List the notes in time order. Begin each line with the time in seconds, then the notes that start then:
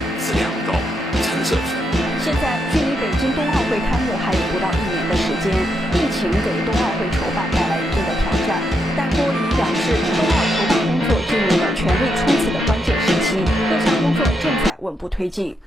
Already playing: A2 E3 A3 C4 E4
0.14 A3 C4 E4
0.33 A2 E3 A3, kick, snare, open hi-hat
0.37 C4 E4
0.54 C4 E4
0.58 A3
0.73 A2 E3 A3 C4 E4, kick, open hi-hat
0.93 A3 C4 E4
1.13 E3 A3 C4 E4 A5, kick, snare, open hi-hat
1.31 C4 E4 G5
1.35 A2 E3 A3
1.44 E5
1.53 E3 A3 C4 E4 A5, kick, open hi-hat
1.68 G5
1.74 A3 C4 E4
1.81 E5
1.92 A2 E3 A3 C4 E4 A5, kick, snare, open hi-hat
2.09 E4 G5
2.13 A3 C4
2.22 E5
2.31 A2 E3 A3 C4 E4 A5, kick, open hi-hat
2.52 A3 C4 E4
2.72 E3 A3 C4 E4, kick, snare, open hi-hat
2.93 A2 E3 A3 C4 E4 E5
3.12 E3 A3 C4 E4, kick, open hi-hat
3.16 G5
3.33 A3 C4 E4 A5
3.52 A2 E3 A3 C4 E4, kick, snare, open hi-hat
3.73 A3 C4 E4
3.93 A2 E3 A3 C4 E4, kick, open hi-hat
4.13 C4 E4
4.17 A3
4.32 E3 A3 C4 E4, kick, snare, open hi-hat
4.37 A5
4.48 G5
4.53 A2 E3 A3 C4 E4
4.62 E5
4.71 E3 A3 C4 E4 A5, kick, open hi-hat
4.88 E4 G5
4.93 A3 C4
5.03 E5
5.12 A2 E3 A3 C4 E4 A5, kick, snare, open hi-hat
5.28 E4 G5
5.34 A3 C4
5.43 E5
5.51 A2 E3 A3 C4 E4 E5, kick, open hi-hat
5.72 A3 C4 E4
5.92 E3 A3 C4 E4, kick, snare, open hi-hat
6.11 A2 E3 A3 C4 E4
6.31 E3 A3 C4 E4, kick, open hi-hat
6.51 A3 C4 E4
6.71 A2 E3 A3 C4 E4, kick, snare, open hi-hat
6.92 A3 C4 E4
7.12 A2 E3 A3 C4 E4, kick, open hi-hat
7.33 A3 C4 E4
7.52 E3 A3 C4 E4 A5, kick, snare, open hi-hat
7.68 E4 G5
7.73 A2 E3 A3 C4
7.82 E5
7.92 E3 A3 C4 E4 A5, kick, open hi-hat
8.09 E4 G5
8.15 A3 C4
8.23 E5
8.31 A2 E3 A3 C4 E4, kick, snare, open hi-hat
8.35 A5
8.47 G5
8.52 A3 C4 E4
8.61 E5
8.71 A2 E3 A3 C4 E4, kick, open hi-hat
8.91 A3 C4 E4
9.09 E3 A3 C4, kick, snare, open hi-hat
9.14 E4
9.30 A2 E3 A3 C4 E4
9.34 D6
9.50 E3 A3 C4 E4 C6, kick, snare
9.63 snare
9.70 A3 C4 E4 A5, snare
9.83 snare
9.89 A2 E3 A3 C4 E4 G5, kick, snare
10.02 snare
10.10 A3 C4 E4 A5, snare
10.21 snare
10.30 A2 E3 A3, kick, crash
10.69 D3 A3, snare, crash
10.81 A2 E3
11.00 D#3 A#3
11.10 muted overdriven electric guitar stroke, kick, crash
11.29 D3 A3 D4
11.48 A2 E3, snare, crash
11.58 G3 D4
11.69 muted overdriven electric guitar stroke
11.79 A2 E3
11.88 A2 E3 A3, kick, crash
12.27 D3 A3, snare, crash
12.41 A2 E3
12.59 D#3 A#3
12.67 kick, crash
12.72 muted overdriven electric guitar stroke
12.87 D3 A3 D4, kick
13.07 A2 E3, snare, crash
13.19 G3 D4
13.29 muted overdriven electric guitar stroke
13.38 A2 E3
13.46 A2 E3 A3, kick, crash
13.85 D3 A3, snare, crash
13.97 A2 E3
14.15 D#3 A#3
14.25 muted overdriven electric guitar stroke, kick, crash
14.45 D3 A3 D4
14.64 A2 E3, snare, crash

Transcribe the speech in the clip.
质量高，成色纯。现在距离北京冬奥会开幕还有不到一年的时间，疫情给冬奥会筹办带来一定的挑战。但郭卫民表示，冬奥筹办工作进入了全力冲刺的关键时期，各项工作正在稳步推进。